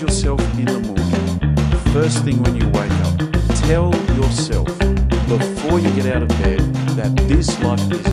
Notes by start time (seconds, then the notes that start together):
0.08 A#1 G3, kick, closed hi-hat
0.24 kick, closed hi-hat
0.38 F3, snare, closed hi-hat
0.53 A#2, closed hi-hat
0.67 G3, closed hi-hat
0.82 muted fingered electric bass stroke, closed hi-hat
0.97 F2 F3, open hi-hat
1.13 G3, snare, closed hi-hat
1.27 closed hi-hat
1.42 D2 D3
1.57 snare, closed hi-hat
1.72 F3, kick, snare
1.86 A#2 D3, kick, snare, closed hi-hat
2.02 snare, closed hi-hat
2.15 D3, closed hi-hat
2.31 A#2, closed hi-hat
2.45 A#1 F3, kick, closed hi-hat
2.60 D3, kick, closed hi-hat
2.74 snare, closed hi-hat
2.88 F2 D3, snare, closed hi-hat
3.04 closed hi-hat
3.20 D#3, closed hi-hat
3.34 A1 F3, kick, open hi-hat
3.49 snare, closed hi-hat
3.63 D3, snare, closed hi-hat
3.79 F2
3.92 G3, snare, closed hi-hat
4.08 A#2 F3, kick, snare, closed hi-hat
4.22 kick, snare, closed hi-hat
4.38 D#3, closed hi-hat
4.52 A#1, closed hi-hat
4.67 F3, muted fingered electric bass stroke, closed hi-hat
4.81 C2 G3, kick, closed hi-hat
4.97 kick, closed hi-hat
5.12 F3, snare, closed hi-hat
5.27 C3, snare, closed hi-hat
5.40 G3, closed hi-hat
5.56 muted fingered electric bass stroke, snare, closed hi-hat
5.70 G2 F3, open hi-hat
5.85 G3, snare, closed hi-hat
6.00 closed hi-hat
6.14 D#2 D#3
6.30 snare, closed hi-hat
6.44 G3, kick
6.58 C3 D#3, kick, closed hi-hat
6.74 snare, closed hi-hat
6.88 D#3, closed hi-hat
7.04 C3, closed hi-hat
7.18 C2 G3, kick, closed hi-hat
7.32 D#3, kick, closed hi-hat
7.48 snare, closed hi-hat
7.62 G2 D#3, closed hi-hat
7.78 closed hi-hat
7.92 F3, closed hi-hat
8.05 A#1 G3, kick, open hi-hat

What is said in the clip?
yourself in the morning, first thing when you wake up, tell yourself before you get out of bed that this life is